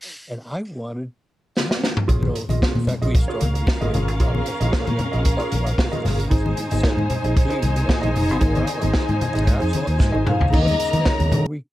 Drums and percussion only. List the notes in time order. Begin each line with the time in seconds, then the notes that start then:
1.57 snare
1.71 snare
1.83 snare
1.97 mid tom
2.09 kick, closed hi-hat, muted conga
2.23 high conga
2.35 closed hi-hat
2.49 closed hi-hat, high conga
2.62 kick, snare
2.75 high conga
2.87 closed hi-hat, muted conga, low conga
3.02 closed hi-hat
3.14 kick, closed hi-hat, muted conga
3.41 closed hi-hat, high conga
3.55 closed hi-hat
3.67 kick, snare, muted conga
3.81 closed hi-hat, high conga
3.94 closed hi-hat, low conga
4.08 closed hi-hat
4.20 kick, closed hi-hat, muted conga
4.35 high conga
4.46 closed hi-hat
4.61 closed hi-hat, high conga
4.73 kick, snare
4.87 closed hi-hat, high conga
4.99 closed hi-hat, low conga
5.13 closed hi-hat
5.25 kick, closed hi-hat
5.40 closed hi-hat
5.52 closed hi-hat, high conga
5.66 closed hi-hat
5.78 kick, snare, muted conga
5.92 closed hi-hat, high conga
6.05 snare, open hi-hat, low conga
6.20 closed hi-hat
6.31 kick, closed hi-hat
6.46 high conga
6.57 closed hi-hat, muted conga
6.71 closed hi-hat, high conga
6.83 kick, snare, muted conga
6.99 high conga
7.10 closed hi-hat, muted conga, low conga
7.24 closed hi-hat
7.37 kick, closed hi-hat
7.50 closed hi-hat
7.62 closed hi-hat, muted conga, high conga
7.76 closed hi-hat
7.89 kick, snare, muted conga
8.03 closed hi-hat, high conga
8.16 open hi-hat, muted conga, low conga
8.29 closed hi-hat
8.41 kick, closed hi-hat, muted conga
8.55 closed hi-hat, high conga
8.67 closed hi-hat
8.82 closed hi-hat, high conga
8.94 kick, snare
9.09 closed hi-hat, high conga
9.21 closed hi-hat, low conga
9.35 closed hi-hat
9.47 kick, closed hi-hat
9.62 closed hi-hat
9.73 closed hi-hat, muted conga, high conga
9.87 closed hi-hat
10.00 kick, snare, muted conga
10.15 high conga
10.27 mid tom, muted conga, high conga, low conga
10.41 floor tom
10.53 kick, crash, muted conga
10.66 closed hi-hat, high conga
10.80 closed hi-hat
10.93 closed hi-hat, high conga
11.05 kick, snare, muted conga
11.20 closed hi-hat, high conga
11.32 closed hi-hat, low conga